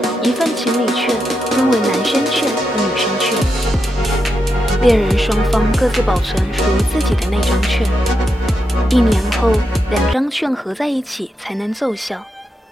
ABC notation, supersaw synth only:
X:1
M:4/4
L:1/8
Q:"Swing 16ths" 1/4=142
K:Blyd
V:1 name="Supersaw synth"
[B,FAcd]3 [B,FAcd] [B,FAcd]3 [B,FAcd] | [B,FAcd]2 [B,FAcd]2 [B,FAcd] [B,FAcd] [B,FAcd] [A,FAcd] | [F,FGAe]3 [F,FGAe]3 [F,FGAf]2 | [F,FGAd]3 [F,FGAf]4 [B,FAcd] |
[B,FAd]3 [B,FAcd]3 [B,FAcf]2 | [B,FAcd]3 [B,Fcf]2 [B,FAcf]2 [CGBdg] |]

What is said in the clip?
一份情侣券分为男生券和女生券，恋人双方各自保存属于自己的那张券，一年后两张券合在一起才能奏效，